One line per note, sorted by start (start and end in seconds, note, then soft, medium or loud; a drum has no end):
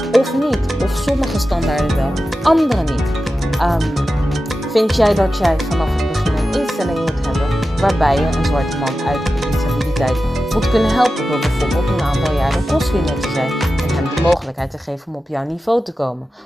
0.00 0.10 E3 medium
0.00 0.11 B3 medium
0.00 0.09 B3 medium
0.00 0.11 D4 medium
0.00 0.11 G#4 medium
0.14 0.33 E3 medium
0.14 0.33 B3 medium
0.14 0.33 D4 medium
0.14 0.22 E4 medium
0.14 0.33 G#4 medium
0.14 0.21 C#5 medium
0.14 finger snap medium
0.14 cross-stick loud
0.14 high agogo medium
0.14 shaker medium
0.26 0.36 D4 medium
0.26 0.35 B4 medium
0.26 low woodblock medium
0.26 shaker medium
0.42 high agogo medium
0.53 0.84 F#1 medium
0.53 0.63 B3 medium
0.53 0.63 G#4 medium
0.53 finger snap medium
0.53 kick medium
0.53 cross-stick loud
0.53 shaker medium
0.69 0.76 D4 medium
0.69 0.76 B4 medium
0.69 finger snap medium
0.69 cross-stick medium
0.69 high agogo medium
0.69 shaker medium
0.80 1.01 E3 medium
0.80 1.01 B3 medium
0.80 1.01 D4 medium
0.80 1.02 G#4 loud
0.80 kick medium
0.80 shaker medium
0.96 high agogo medium
1.08 1.18 E4 medium
1.08 1.17 C#5 medium
1.08 finger snap medium
1.08 kick medium
1.08 cross-stick medium
1.08 shaker medium
1.23 1.42 E3 medium
1.23 1.42 B3 medium
1.23 1.42 D4 medium
1.23 1.42 G#4 medium
1.23 finger snap medium
1.23 cross-stick medium
1.23 shaker medium
1.35 kick medium
1.35 high agogo medium
1.35 shaker medium
1.51 1.70 E1 medium
1.62 1.83 E3 medium
1.62 1.83 B3 medium
1.62 1.83 D4 medium
1.62 1.72 F#4 medium
1.62 1.83 G#4 medium
1.62 1.72 D5 medium
1.62 shaker soft
1.78 1.86 E1 medium
1.78 high agogo medium
1.78 shaker medium
1.89 2.20 F#1 loud
1.89 2.29 E3 medium
1.89 2.29 A3 medium
1.89 2.29 C#4 medium
1.89 2.00 E4 medium
1.89 2.29 F#4 loud
1.89 1.99 B4 medium
1.89 kick loud
1.89 high agogo medium
1.89 shaker medium
2.16 2.27 C#4 medium
2.16 2.26 A4 medium
2.16 shaker medium
2.32 2.51 E3 medium
2.32 2.51 A3 medium
2.32 2.51 C#4 medium
2.32 2.40 E4 medium
2.32 2.51 F#4 medium
2.32 2.40 C#5 medium
2.32 finger snap medium
2.32 cross-stick loud
2.32 high agogo medium
2.32 shaker medium
2.44 2.54 E4 medium
2.44 2.54 B4 medium
2.44 low woodblock medium
2.44 shaker medium
2.60 high agogo medium
2.71 3.02 B1 medium
2.71 2.81 C#4 medium
2.71 2.81 A4 medium
2.71 finger snap medium
2.71 kick medium
2.71 cross-stick medium
2.71 shaker medium
2.87 2.95 C#4 medium
2.87 2.94 A4 medium
2.87 high agogo medium
2.87 shaker medium
2.98 3.20 E3 medium
2.98 3.20 A3 medium
2.98 3.20 C#4 medium
2.98 3.20 F#4 loud
2.98 kick medium
2.98 shaker medium
3.14 3.22 E4 medium
3.14 3.22 C#5 medium
3.14 high agogo medium
3.26 3.57 C#2 medium
3.26 finger snap medium
3.26 kick medium
3.26 cross-stick medium
3.26 shaker soft
3.41 3.60 E3 medium
3.41 3.60 A3 medium
3.41 3.60 C#4 medium
3.41 3.49 D4 medium
3.41 3.60 F#4 medium
3.41 3.49 B4 medium
3.41 shaker medium
3.53 3.63 C#4 medium
3.53 3.63 A4 medium
3.53 finger snap medium
3.53 kick medium
3.53 cross-stick loud
3.53 high agogo medium
3.53 shaker medium
3.69 3.88 A1 medium
3.80 3.91 C#4 medium
3.80 3.90 A4 medium
3.80 shaker soft
3.96 4.04 C#2 medium
3.96 high agogo medium
3.96 shaker medium
4.08 4.39 D2 loud
4.08 4.47 D3 medium
4.08 4.47 A3 medium
4.08 4.47 C#4 medium
4.08 4.18 D4 medium
4.08 4.47 F#4 medium
4.08 4.17 B4 medium
4.08 kick loud
4.08 high agogo medium
4.08 shaker medium
4.35 4.45 C#4 medium
4.35 4.45 A4 medium
4.35 shaker medium
4.50 4.69 D3 medium
4.50 4.69 A3 medium
4.50 4.69 C#4 medium
4.50 4.58 E4 medium
4.50 4.69 F#4 medium
4.50 4.58 C#5 medium
4.50 finger snap medium
4.50 cross-stick loud
4.50 high agogo medium
4.50 shaker medium
4.62 4.72 D4 medium
4.62 4.72 B4 medium
4.62 low woodblock medium
4.62 shaker medium
4.78 high agogo medium
4.89 5.20 E2 medium
4.89 5.00 C#4 medium
4.89 4.99 A4 medium
4.89 finger snap medium
4.89 kick medium
4.89 cross-stick loud
4.89 shaker medium
5.05 5.13 D4 medium
5.05 5.12 B4 medium
5.05 finger snap medium
5.05 cross-stick medium
5.05 high agogo medium
5.05 shaker medium
5.16 5.38 D3 medium
5.16 5.38 A3 medium
5.16 5.38 C#4 medium
5.16 5.38 F#4 loud
5.16 kick medium
5.16 shaker medium
5.33 high agogo medium
5.44 5.54 E4 medium
5.44 5.54 C#5 medium
5.44 finger snap medium
5.44 kick medium
5.44 cross-stick medium
5.44 shaker medium
5.59 5.78 D3 medium
5.59 5.78 A3 medium
5.59 5.79 C#4 medium
5.59 5.79 F#4 medium
5.59 finger snap medium
5.59 cross-stick medium
5.59 shaker medium
5.71 6.28 F#4 medium
5.71 kick medium
5.71 high agogo medium
5.71 shaker medium
5.87 6.07 D2 loud
5.98 6.09 F#4 medium
5.98 6.08 D5 medium
5.98 shaker soft
6.14 6.23 G#1 medium
6.14 high agogo medium
6.14 shaker medium
6.25 6.57 A1 loud
6.25 8.15 C#3 medium
6.25 6.65 E3 medium
6.25 10.58 E3 medium
6.25 6.65 A3 medium
6.25 8.15 A3 medium
6.25 6.65 C#4 medium
6.25 6.36 C#4 medium
6.25 10.58 E4 medium
6.25 6.65 G#4 loud
6.25 6.82 G#4 medium
6.25 6.35 A4 medium
6.25 kick loud
6.25 high agogo medium
6.25 shaker medium
6.53 6.63 B3 medium
6.53 6.63 G#4 medium
6.53 shaker medium
6.68 6.87 E3 medium
6.68 6.87 A3 medium
6.68 6.88 C#4 medium
6.68 6.77 D4 medium
6.68 6.88 G#4 medium
6.68 6.76 B4 medium
6.68 finger snap medium
6.68 cross-stick loud
6.68 high agogo medium
6.68 shaker medium
6.80 6.91 C#4 medium
6.80 6.90 A4 medium
6.80 7.35 B4 medium
6.80 shaker medium
6.96 high agogo medium
7.07 7.39 C#2 medium
7.07 7.18 B3 medium
7.07 7.17 G#4 medium
7.07 finger snap medium
7.07 kick medium
7.07 cross-stick loud
7.07 shaker medium
7.24 7.31 C#4 medium
7.24 7.31 A4 medium
7.24 high agogo medium
7.24 shaker medium
7.34 7.56 E3 medium
7.34 7.56 A3 medium
7.34 7.56 C#4 medium
7.34 7.56 G#4 loud
7.34 7.92 A4 medium
7.34 kick medium
7.34 shaker medium
7.50 7.58 E4 medium
7.50 7.58 C#5 medium
7.50 mid tom loud
7.50 high agogo medium
7.62 7.93 E2 medium
7.62 finger snap medium
7.62 kick medium
7.62 cross-stick medium
7.62 shaker medium
7.78 7.97 E3 medium
7.78 7.97 A3 medium
7.78 7.97 C#4 medium
7.78 7.86 D4 medium
7.78 7.97 G#4 medium
7.78 7.85 B4 medium
7.78 mid tom medium
7.78 shaker medium
7.89 8.00 C#4 medium
7.89 8.07 G#4 medium
7.89 7.99 A4 medium
7.89 finger snap medium
7.89 kick medium
7.89 cross-stick loud
7.89 high agogo medium
7.89 shaker medium
8.05 8.13 A1 medium
8.05 8.17 F#4 medium
8.16 8.56 E1 loud
8.16 10.60 D3 medium
8.16 8.42 E3 medium
8.16 8.42 B3 medium
8.16 10.60 B3 medium
8.16 8.27 B3 medium
8.16 8.42 D4 medium
8.16 8.42 G#4 loud
8.16 8.26 G#4 medium
8.16 8.95 G#4 loud
8.16 shaker soft
8.33 high agogo medium
8.33 shaker medium
8.44 8.83 E3 medium
8.44 8.83 B3 medium
8.44 8.83 D4 medium
8.44 8.54 D4 medium
8.44 8.84 G#4 loud
8.44 8.54 B4 loud
8.44 kick loud
8.44 high agogo medium
8.44 shaker medium
8.71 8.81 B3 medium
8.71 8.81 G#4 medium
8.71 shaker medium
8.87 9.06 E3 medium
8.87 9.06 B3 medium
8.87 9.06 D4 medium
8.87 8.95 E4 medium
8.87 9.06 G#4 medium
8.87 8.94 C#5 medium
8.87 finger snap medium
8.87 cross-stick loud
8.87 high agogo medium
8.87 shaker medium
8.98 9.09 D4 medium
8.98 9.55 G#4 loud
8.98 9.08 B4 medium
8.98 shaker medium
9.15 high agogo medium
9.26 9.57 F#1 medium
9.26 9.36 B3 medium
9.26 9.35 G#4 medium
9.26 finger snap medium
9.26 kick medium
9.26 cross-stick loud
9.26 shaker medium
9.42 9.49 D4 medium
9.42 9.49 B4 medium
9.42 finger snap medium
9.42 cross-stick medium
9.42 high agogo medium
9.42 shaker medium
9.52 9.74 E3 medium
9.52 9.74 B3 medium
9.52 9.74 D4 medium
9.52 9.74 G#4 loud
9.52 10.07 B4 loud
9.52 kick medium
9.52 shaker medium
9.69 mid tom loud
9.69 high agogo medium
9.81 9.90 E4 medium
9.81 9.90 C#5 medium
9.81 finger snap medium
9.81 kick medium
9.81 cross-stick medium
9.81 shaker soft
9.96 10.15 E3 medium
9.96 10.15 B3 medium
9.96 10.15 D4 medium
9.96 10.15 G#4 medium
9.96 finger snap medium
9.96 cross-stick medium
9.96 mid tom loud
9.96 shaker medium
10.07 10.64 B4 loud
10.07 kick medium
10.07 high agogo medium
10.07 shaker medium
10.23 10.43 E1 medium
10.35 10.45 F#4 medium
10.35 10.44 D5 medium
10.35 shaker soft
10.51 10.59 E1 medium
10.51 high agogo medium
10.51 shaker medium
10.62 10.93 F#1 loud
10.62 11.01 E3 medium
10.62 12.78 E3 medium
10.62 11.01 A3 medium
10.62 14.35 A3 medium
10.62 12.78 C#4 medium
10.62 11.01 C#4 medium
10.62 10.72 E4 medium
10.62 14.35 F#4 medium
10.62 11.02 F#4 loud
10.62 10.72 B4 medium
10.62 11.19 C#5 loud
10.62 kick loud
10.62 high agogo medium
10.62 shaker medium
10.89 10.99 C#4 medium
10.89 10.99 A4 medium
10.89 shaker medium
11.05 11.24 E3 medium
11.05 11.24 A3 medium
11.05 11.24 C#4 medium
11.05 11.13 E4 medium
11.05 11.24 F#4 medium
11.05 11.12 C#5 medium
11.05 finger snap medium
11.05 cross-stick loud
11.05 high agogo medium
11.05 shaker medium
11.16 11.27 E4 medium
11.16 11.73 A4 loud
11.16 11.26 B4 medium
11.16 shaker medium
11.33 high agogo medium
11.44 11.75 B1 medium
11.44 11.54 C#4 medium
11.44 11.54 A4 medium
11.44 finger snap medium
11.44 kick medium
11.44 cross-stick loud
11.44 clap loud
11.44 open hi-hat medium
11.44 shaker medium
11.60 11.67 C#4 medium
11.60 11.67 A4 medium
11.60 high agogo medium
11.60 shaker medium
11.71 11.92 E3 medium
11.71 11.92 A3 medium
11.71 11.92 C#4 medium
11.71 11.92 F#4 loud
11.71 12.01 B4 loud
11.71 kick medium
11.71 shaker medium
11.87 11.95 E4 medium
11.87 11.94 C#5 medium
11.87 mid tom loud
11.87 high agogo medium
11.99 12.29 C#2 loud
11.99 12.54 C#5 loud
11.99 finger snap medium
11.99 kick medium
11.99 cross-stick medium
11.99 shaker medium
12.14 12.33 E3 medium
12.14 12.33 A3 medium
12.14 12.33 C#4 medium
12.14 12.22 D4 medium
12.14 12.33 F#4 medium
12.14 12.21 B4 medium
12.14 mid tom loud
12.14 shaker medium
12.25 12.36 C#4 medium
12.25 12.35 A4 medium
12.25 finger snap medium
12.25 kick medium
12.25 cross-stick loud
12.25 high agogo medium
12.25 shaker medium
12.42 12.61 A1 medium
12.52 12.63 C#4 medium
12.52 12.63 A4 medium
12.52 clap medium
12.52 open hi-hat medium
12.52 shaker soft
12.69 12.77 C#2 medium
12.69 high agogo medium
12.69 shaker medium
12.80 13.11 D2 loud
12.80 13.20 D3 medium
12.80 14.35 D3 medium
12.80 13.20 A3 medium
12.80 13.20 C#4 medium
12.80 14.35 C#4 medium
12.80 12.90 D4 medium
12.80 13.20 F#4 loud
12.80 12.90 B4 loud
12.80 13.26 B4 loud
12.80 kick loud
12.80 high agogo medium
12.80 shaker medium
13.07 13.18 C#4 medium
13.07 13.17 A4 medium
13.07 shaker medium
13.23 13.42 D3 medium
13.23 13.42 A3 medium
13.23 13.42 C#4 medium
13.23 13.31 E4 medium
13.23 13.42 F#4 medium
13.23 14.06 A4 loud
13.23 13.31 C#5 medium
13.23 finger snap medium
13.23 cross-stick loud
13.23 high agogo medium
13.23 shaker medium
13.35 13.45 D4 medium
13.35 13.44 B4 medium
13.35 shaker medium
13.51 high agogo medium
13.62 14.01 E2 medium
13.62 13.72 C#4 medium
13.62 13.72 A4 medium
13.62 finger snap medium
13.62 kick medium
13.62 cross-stick loud
13.62 clap loud
13.62 shaker medium
13.78 13.86 D4 medium
13.78 13.85 B4 medium
13.78 finger snap medium
13.78 cross-stick medium
13.78 high agogo medium
13.78 shaker medium
13.89 14.10 D3 medium
13.89 14.10 A3 medium
13.89 14.10 C#4 medium
13.89 14.11 F#4 loud
13.89 reverse cymbal medium
13.89 shaker medium
14.06 high agogo medium
14.17 14.28 D2 loud
14.17 14.27 E4 medium
14.17 14.26 C#5 medium
14.17 finger snap medium
14.17 cross-stick medium
14.17 shaker medium
14.32 cross-stick medium
14.32 shaker medium